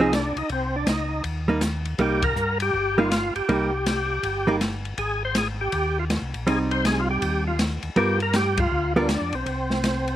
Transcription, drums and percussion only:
0.13 snare, hi-hat pedal, ride
0.37 ride
0.49 kick, ride
0.87 snare, hi-hat pedal, ride
1.24 kick, ride
1.61 snare, hi-hat pedal, ride
1.85 ride
1.99 kick, ride
2.22 kick, ride
2.36 hi-hat pedal
2.60 ride
2.74 kick
3.11 snare, hi-hat pedal, ride
3.36 ride
3.49 kick, ride
3.86 snare, hi-hat pedal, ride
4.23 kick, ride
4.61 snare, hi-hat pedal, ride
4.85 ride
4.98 kick, ride
5.35 snare, hi-hat pedal, ride
5.72 kick, ride
6.10 snare, hi-hat pedal, ride
6.34 ride
6.47 kick, ride
6.71 ride
6.85 snare, hi-hat pedal, ride
7.22 kick, ride
7.59 snare, hi-hat pedal, ride
7.83 ride
7.96 kick, ride
8.20 ride
8.33 snare, hi-hat pedal, ride
8.57 kick, ride
9.09 snare, hi-hat pedal, ride
9.33 ride
9.46 kick, ride
9.70 snare
9.84 snare, hi-hat pedal, ride
10.08 ride

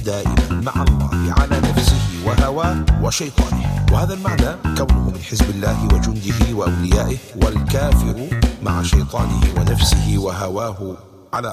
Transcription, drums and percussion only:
0.12 open hi-hat
0.26 closed hi-hat
0.37 kick, snare
0.51 closed hi-hat
0.62 open hi-hat
0.76 closed hi-hat
0.86 kick, closed hi-hat
1.00 closed hi-hat
1.12 open hi-hat
1.25 closed hi-hat
1.37 kick, snare
1.52 snare
1.63 snare
1.77 snare
1.88 kick, crash
2.13 open hi-hat
2.27 closed hi-hat
2.37 kick, snare, closed hi-hat
2.63 open hi-hat
2.76 closed hi-hat
2.87 kick, closed hi-hat
3.13 open hi-hat
3.26 closed hi-hat
3.38 kick, snare, closed hi-hat
3.63 open hi-hat
3.76 closed hi-hat
3.88 kick, closed hi-hat
4.14 open hi-hat
4.28 closed hi-hat
4.38 kick, snare, closed hi-hat
4.64 open hi-hat
4.77 closed hi-hat
4.89 kick, closed hi-hat
5.14 open hi-hat
5.27 closed hi-hat
5.40 kick, snare, closed hi-hat
5.65 open hi-hat
5.79 closed hi-hat
5.90 kick, closed hi-hat
6.15 open hi-hat
6.30 closed hi-hat
6.40 kick, snare, closed hi-hat
6.66 open hi-hat
6.80 closed hi-hat
6.91 kick, closed hi-hat
7.16 open hi-hat
7.29 closed hi-hat
7.42 kick, snare, closed hi-hat
7.67 open hi-hat
7.81 closed hi-hat
7.92 kick, closed hi-hat
8.17 open hi-hat
8.31 closed hi-hat
8.42 kick, snare, closed hi-hat
8.68 open hi-hat
8.81 closed hi-hat
8.92 kick, closed hi-hat
9.18 open hi-hat
9.30 closed hi-hat
9.42 kick, snare
9.56 high tom
9.67 mid tom
9.81 floor tom
9.92 kick, crash

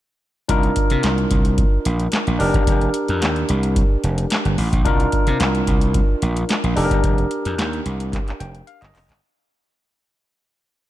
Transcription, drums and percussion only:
0.49 kick, closed hi-hat
0.63 closed hi-hat
0.76 kick, closed hi-hat
0.90 closed hi-hat
1.03 snare, clap, closed hi-hat
1.18 closed hi-hat
1.31 kick, closed hi-hat
1.45 closed hi-hat
1.58 kick, closed hi-hat
1.85 closed hi-hat
2.00 closed hi-hat
2.12 snare, clap, closed hi-hat
2.27 closed hi-hat
2.40 open hi-hat
2.54 kick, closed hi-hat
2.67 kick, closed hi-hat
2.81 closed hi-hat
2.94 closed hi-hat
3.08 closed hi-hat
3.22 snare, clap, closed hi-hat
3.36 closed hi-hat
3.49 closed hi-hat
3.63 closed hi-hat
3.76 kick, closed hi-hat
4.04 closed hi-hat
4.18 closed hi-hat
4.30 snare, clap, closed hi-hat
4.45 closed hi-hat
4.58 open hi-hat
4.73 kick, closed hi-hat
4.85 kick, closed hi-hat
5.00 closed hi-hat
5.12 kick, closed hi-hat
5.27 closed hi-hat
5.40 snare, clap, closed hi-hat
5.55 closed hi-hat
5.67 kick, closed hi-hat
5.81 closed hi-hat
5.94 kick, closed hi-hat
6.22 closed hi-hat
6.37 closed hi-hat
6.49 snare, clap, closed hi-hat
6.64 closed hi-hat
6.77 open hi-hat
6.91 kick, closed hi-hat
7.04 kick, closed hi-hat
7.18 closed hi-hat
7.31 closed hi-hat
7.45 closed hi-hat
7.59 snare, clap, closed hi-hat
7.73 closed hi-hat
7.86 closed hi-hat
8.00 closed hi-hat
8.13 kick, clap, closed hi-hat
8.28 clap, closed hi-hat
8.40 closed hi-hat
8.55 closed hi-hat
8.67 closed hi-hat
8.82 clap, closed hi-hat
8.95 clap, open hi-hat
9.09 clap, closed hi-hat

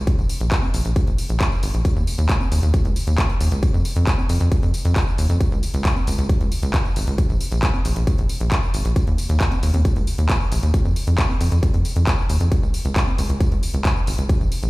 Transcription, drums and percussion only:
0.07 kick, closed hi-hat, tambourine
0.18 tambourine
0.29 open hi-hat, tambourine
0.41 closed hi-hat, tambourine
0.52 kick, clap, closed hi-hat, tambourine
0.63 tambourine, high conga
0.74 open hi-hat, tambourine
0.85 closed hi-hat, tambourine
0.96 kick, closed hi-hat, tambourine
1.07 closed hi-hat, tambourine
1.18 open hi-hat, tambourine
1.30 closed hi-hat, tambourine
1.41 kick, clap, closed hi-hat, tambourine
1.52 tambourine
1.63 open hi-hat, tambourine
1.74 closed hi-hat, tambourine
1.85 kick, closed hi-hat, tambourine
1.96 tambourine
2.07 open hi-hat, tambourine
2.18 closed hi-hat, tambourine
2.29 kick, clap, closed hi-hat, tambourine
2.41 tambourine, high conga
2.52 open hi-hat, tambourine
2.63 closed hi-hat, tambourine
2.74 kick, closed hi-hat, tambourine
2.85 closed hi-hat, tambourine
2.96 open hi-hat, tambourine
3.07 closed hi-hat, tambourine
3.18 kick, clap, closed hi-hat, tambourine
3.29 closed hi-hat, tambourine
3.41 open hi-hat, tambourine
3.52 closed hi-hat, tambourine
3.63 kick, closed hi-hat, tambourine
3.74 tambourine
3.85 open hi-hat, tambourine
3.96 closed hi-hat, tambourine
4.07 kick, clap, closed hi-hat, tambourine
4.18 tambourine, high conga
4.29 open hi-hat, tambourine
4.41 closed hi-hat, tambourine
4.52 kick, closed hi-hat, tambourine
4.63 closed hi-hat, tambourine
4.74 open hi-hat, tambourine
4.85 closed hi-hat, tambourine
4.96 kick, clap, closed hi-hat, tambourine
5.07 tambourine
5.18 open hi-hat, tambourine
5.30 closed hi-hat, tambourine
5.41 kick, closed hi-hat, tambourine
5.52 tambourine
5.63 open hi-hat, tambourine
5.74 closed hi-hat, tambourine
5.85 kick, clap, closed hi-hat, tambourine
5.96 tambourine, high conga
6.07 open hi-hat, tambourine
6.18 closed hi-hat, tambourine
6.29 kick, closed hi-hat, tambourine
6.41 closed hi-hat, tambourine
6.52 open hi-hat, tambourine
6.63 closed hi-hat, tambourine
6.74 kick, clap, closed hi-hat, tambourine
6.85 tambourine
6.96 open hi-hat, tambourine
7.07 closed hi-hat, tambourine
7.18 kick, closed hi-hat, tambourine
7.30 tambourine
7.41 open hi-hat, tambourine
7.52 closed hi-hat, tambourine
7.63 kick, clap, closed hi-hat, tambourine
7.74 tambourine, high conga
7.85 open hi-hat, tambourine
7.96 closed hi-hat, tambourine
8.07 kick, closed hi-hat, tambourine
8.18 closed hi-hat, tambourine
8.29 open hi-hat, tambourine
8.41 closed hi-hat, tambourine
8.52 kick, clap, closed hi-hat, tambourine
8.63 tambourine
8.74 open hi-hat, tambourine
8.85 closed hi-hat, tambourine
8.96 kick, closed hi-hat, tambourine
9.07 closed hi-hat, tambourine
9.18 open hi-hat, tambourine
9.29 closed hi-hat, tambourine
9.41 kick, clap, closed hi-hat, tambourine
9.52 closed hi-hat, tambourine, high conga
9.63 open hi-hat, tambourine
9.74 closed hi-hat, tambourine, high conga
9.85 kick, closed hi-hat, tambourine
9.96 closed hi-hat, tambourine
10.07 open hi-hat, tambourine
10.18 closed hi-hat, tambourine
10.29 kick, clap, closed hi-hat, tambourine
10.41 tambourine
10.52 open hi-hat, tambourine
10.63 closed hi-hat, tambourine
10.74 kick, closed hi-hat, tambourine
10.85 tambourine
10.96 open hi-hat, tambourine
11.07 closed hi-hat, tambourine
11.18 kick, clap, closed hi-hat, tambourine
11.30 tambourine, high conga
11.41 open hi-hat, tambourine
11.52 closed hi-hat, tambourine
11.63 kick, closed hi-hat, tambourine
11.74 closed hi-hat, tambourine
11.85 open hi-hat, tambourine
11.96 closed hi-hat, tambourine
12.07 kick, clap, closed hi-hat, tambourine
12.18 tambourine
12.29 open hi-hat, tambourine
12.41 closed hi-hat, tambourine
12.52 kick, closed hi-hat, tambourine
12.63 tambourine
12.74 open hi-hat, tambourine
12.85 closed hi-hat, tambourine
12.96 kick, clap, closed hi-hat, tambourine
13.07 tambourine, high conga
13.18 open hi-hat, tambourine
13.30 closed hi-hat, tambourine
13.40 kick, closed hi-hat, tambourine
13.52 closed hi-hat, tambourine
13.63 open hi-hat, tambourine
13.74 closed hi-hat, tambourine
13.85 kick, clap, closed hi-hat, tambourine
13.96 tambourine
14.07 open hi-hat, tambourine
14.18 closed hi-hat, tambourine
14.29 kick, closed hi-hat, tambourine
14.41 tambourine
14.52 open hi-hat, tambourine
14.63 closed hi-hat, tambourine

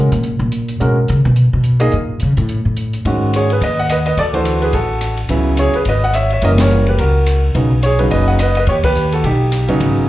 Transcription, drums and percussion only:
0.12 closed hi-hat
0.23 closed hi-hat
0.52 closed hi-hat
0.68 closed hi-hat
0.81 closed hi-hat
1.08 closed hi-hat
1.36 closed hi-hat
1.64 closed hi-hat
1.80 closed hi-hat
1.92 closed hi-hat
2.20 closed hi-hat
2.37 closed hi-hat
2.49 closed hi-hat
2.77 closed hi-hat
2.93 closed hi-hat
3.05 kick, ride
3.33 hi-hat pedal, ride
3.50 ride
3.61 kick, ride
3.89 cross-stick, hi-hat pedal, ride
4.06 ride
4.17 kick, ride
4.34 ride
4.45 hi-hat pedal, ride
4.62 ride
4.73 kick, ride
5.01 cross-stick, hi-hat pedal, ride
5.17 ride
5.29 kick, ride
5.57 hi-hat pedal, ride
5.74 ride
5.85 kick, ride
6.13 cross-stick, hi-hat pedal, ride
6.30 ride
6.42 kick, ride
6.58 snare, ride
6.70 hi-hat pedal
6.87 ride
6.98 kick, ride
7.26 cross-stick, hi-hat pedal, ride
7.55 kick, ride
7.83 hi-hat pedal, ride
7.99 ride
8.11 kick, ride
8.39 cross-stick, hi-hat pedal, ride
8.55 ride
8.67 kick, ride
8.84 kick, ride
8.95 hi-hat pedal
9.12 ride
9.24 kick, ride
9.52 cross-stick, hi-hat pedal, ride
9.68 ride
9.80 kick, ride

